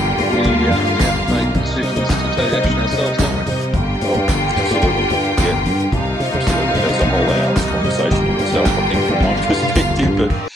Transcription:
Already playing: slap bass G1, string section D3 G3 A#3 F4, violin section G4 G5
0.05 muted conga
0.18 slap bass G2, open hi-hat, high conga, low conga
0.33 slap bass G2, closed hi-hat
0.44 slap bass D2, violin section F4 F5, kick, closed hi-hat
0.60 muted conga
0.72 slap bass G2, open hi-hat, high conga
0.87 closed hi-hat
1.00 slap bass G1, kick, snare, clap, closed hi-hat, tambourine, muted conga, high conga
1.14 muted conga, high conga
1.27 slap bass B1, open hi-hat, low conga
1.42 closed hi-hat
1.55 slap bass C2, string section C3 D#4, violin section D#4 D#5, kick, closed hi-hat, muted conga, low conga
1.83 slap bass C3, open hi-hat
1.96 slap bass C3, closed hi-hat, high conga
2.09 slap bass C2, kick, snare, clap, closed hi-hat, tambourine
2.24 muted conga
2.37 slap bass C3, open hi-hat, high conga, low conga
2.52 slap bass C3, closed hi-hat
2.63 slap bass C2, kick, closed hi-hat
2.79 muted conga
2.91 slap bass C3, open hi-hat, high conga
3.06 closed hi-hat
3.19 slap bass C2, kick, snare, clap, closed hi-hat, tambourine, high conga
3.33 high conga
3.46 slap bass C3, open hi-hat, low conga
3.61 closed hi-hat
3.74 slap bass G1, string section D3 F4, violin section G4 G5, kick, closed hi-hat, muted conga, low conga
4.01 slap bass G2, open hi-hat
4.15 slap bass G2, closed hi-hat, high conga
4.28 slap bass G1, kick, snare, clap, closed hi-hat, tambourine, muted conga
4.43 muted conga
4.56 slap bass G2, open hi-hat, high conga, low conga
4.71 slap bass G2, closed hi-hat
4.82 slap bass G1, kick, closed hi-hat, muted conga
5.10 slap bass G2, open hi-hat, high conga
5.25 closed hi-hat
5.38 slap bass G1, kick, snare, clap, closed hi-hat, tambourine, high conga
5.53 muted conga, high conga
5.65 slap bass G2, open hi-hat, low conga
5.80 closed hi-hat
5.92 slap bass C2, string section C3 G3 A#3 D#4, violin section F4 F5, kick, closed hi-hat, muted conga, low conga
6.07 muted conga
6.20 slap bass C3, open hi-hat
6.33 slap bass C3, closed hi-hat, high conga
6.47 slap bass C2, kick, snare, clap, closed hi-hat, tambourine, muted conga
6.74 slap bass C3, open hi-hat, high conga, low conga
6.89 slap bass C3, closed hi-hat
7.01 slap bass C2, kick, closed hi-hat, muted conga
7.28 slap bass C3, open hi-hat, high conga
7.43 closed hi-hat
7.56 slap bass C2, violin section D#4 D#5, kick, snare, clap, closed hi-hat, tambourine, high conga
7.70 muted conga, high conga
7.84 slap bass C3, open hi-hat, low conga
7.99 closed hi-hat
8.10 slap bass G1, string section D3 F4, violin section G4 G5, kick, closed hi-hat, low conga
8.26 muted conga
8.39 slap bass G2, open hi-hat
8.52 slap bass G2, closed hi-hat, high conga
8.65 slap bass G1, kick, snare, clap, closed hi-hat, tambourine, muted conga
8.94 slap bass G2, open hi-hat, high conga, low conga
9.08 slap bass G2, closed hi-hat
9.20 slap bass G1, violin section F4 F5, kick, snare, muted conga
9.35 snare, muted conga
9.48 slap bass G2, high conga
9.62 high tom
9.75 slap bass G1, kick, mid tom, tambourine, muted conga, high conga
9.90 muted conga, high conga
10.03 slap bass G2, floor tom, low conga
10.17 floor tom
10.30 string section D#3 C4 D4 A#4, kick, crash, muted conga, low conga

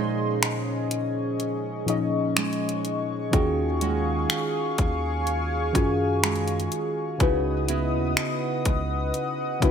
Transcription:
Already playing: synth keys A#2 F3 C#4 D#4 G#4 C5, nylon-string guitar A#2 G#3 C#4 D#4, analog synth pad C#4 G#4 D#5 C6
0.43 finger snap, closed hi-hat
0.91 analog synth pad C#6, closed hi-hat
1.40 closed hi-hat
1.85 synth keys A#2 F3 C#4 D#4 G#4, nylon-string guitar C#4, closed hi-hat
1.90 synth keys D#5
2.36 nylon-string guitar G#3, finger snap, closed hi-hat
2.53 closed hi-hat
2.69 closed hi-hat
2.85 closed hi-hat
3.31 808-style bass D#2, synth keys D#3 C#4 F4 F#4, nylon-string guitar D#3, analog synth pad G#4 F5 G#5, kick, closed hi-hat
3.35 synth keys G#4
3.81 nylon-string guitar G#3 C#4 F#4, closed hi-hat
4.30 finger snap, closed hi-hat
4.78 808-style bass D#2, kick, closed hi-hat
5.27 closed hi-hat
5.73 808-style bass F#2, synth keys D#3 C#4 F4 F#4, nylon-string guitar C#4, kick, closed hi-hat
5.77 synth keys G#4
6.23 nylon-string guitar G#3, finger snap, closed hi-hat
6.36 closed hi-hat
6.48 closed hi-hat
6.60 closed hi-hat
6.72 closed hi-hat
7.18 808-style bass C#2, synth keys C#3 C#4 D#4 E4 F#4, nylon-string guitar C#3, analog synth pad B4 D#5 F#5 D#6, kick, closed hi-hat
7.22 synth keys B4
7.68 nylon-string guitar B3 E4 F#4, closed hi-hat
7.93 808-style bass D#2
8.17 finger snap, closed hi-hat
8.65 808-style bass C#2, kick, closed hi-hat
9.14 closed hi-hat
9.60 808-style bass C#2, synth keys C#3 C#4 D#4 E4 F#4, nylon-string guitar E4, kick, closed hi-hat
9.64 synth keys B4

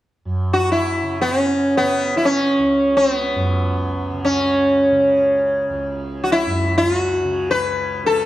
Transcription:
0.25 tanpura F#2
0.53 sitar F#4
0.72 sitar E4
1.03 tanpura C#3
1.21 sitar C#4
1.77 sitar B3
1.82 tanpura C#3
2.17 sitar E4
2.25 sitar C#4
2.59 tanpura C#2
2.97 sitar C4
3.15 sitar B3
3.36 tanpura F#2
4.13 tanpura C#3
4.25 sitar C#4
4.92 tanpura C#3
5.70 tanpura C#2
6.24 sitar F#4
6.32 sitar E4
6.46 tanpura F#2
6.78 sitar F4
6.97 sitar F#4
7.25 tanpura C#3
7.51 sitar B4
8.03 tanpura C#3, sitar A4

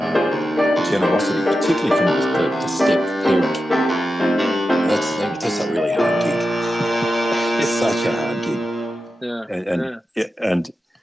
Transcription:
Already playing: baritone saxophone G#2, grand piano A#2
0.14 grand piano A#3 D4 F4 G#4 C5
0.30 baritone saxophone D#2, grand piano D#3
0.57 grand piano A#3 D4 D#4 G4 D5
0.76 baritone saxophone F2
1.02 baritone saxophone D#2, grand piano A#3 D4 D#4 G4 C5
1.18 baritone saxophone G2
1.46 grand piano A#3 D4 D#4 G4 A4
1.62 baritone saxophone A#2
1.89 grand piano A#3 D4 D#4 G4 D5
2.06 baritone saxophone C2, grand piano C3
2.33 grand piano A#3 C4 E4 G4 C5
2.50 baritone saxophone E2
2.79 baritone saxophone D2, grand piano A#3 C4 E4 G4 D5
2.95 baritone saxophone G2
3.24 grand piano A#3 C4 E4 G4 C5
3.41 baritone saxophone D#2
3.70 baritone saxophone E2, grand piano A#3 C4 E4 G4 A4
3.88 baritone saxophone F2
4.19 grand piano A3 C4 D#4 F4 C5
4.38 baritone saxophone G2
4.69 baritone saxophone F2, grand piano A3 C4 D#4 F4 C5
4.88 baritone saxophone D#2
5.23 grand piano G5
5.41 baritone saxophone G#2, grand piano F5
5.77 grand piano D#5
5.96 grand piano A#1 A#3 F4 A4, baritone saxophone A#2
6.01 grand piano D5

